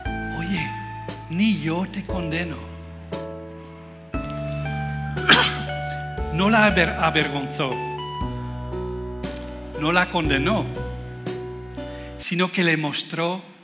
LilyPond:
<<
  \new Staff \with { instrumentName = "Pedal steel guitar" } { \time 4/4 \key d \major \tempo 4 = 59 g''8 a''2 r4. | e''8 g''8 fis''8 fis''4 fis''4 a''16 b''16~ | b''4.~ b''16 r2 r16 | }
  \new Staff \with { instrumentName = "Grand piano" } { \time 4/4 \key d \major a2 <e' a' cis''>4 <e' a' cis''>4 | d8 a8 fis'8 d''8 a'8 d''8 a'8 fis'8 | b,8 fis8 d'8 b'8 fis'8 b'8 fis'8 d'8 | }
  \new Staff \with { instrumentName = "Upright bass" } { \clef bass \time 4/4 \key d \major a,,8 a,,4. e,2 | d,2 d,8 d,4. | b,,2 b,,8 b,,4. | }
  \new DrumStaff \with { instrumentName = "Drums" } \drummode { \time 4/4 <hh bd>8 hh8 <hh sn>8 hh8 <hh bd>8 hh8 <hh sn>8 hh8 | <cymc bd>8 cymr8 <cymr sn>8 cymr8 <bd cymr>8 cymr8 <cymr sn>8 cymr8 | <bd cymr>8 cymr8 <cymr sn>8 cymr8 <bd cymr>8 cymr8 <cymr sn>8 cymr8 | }
>>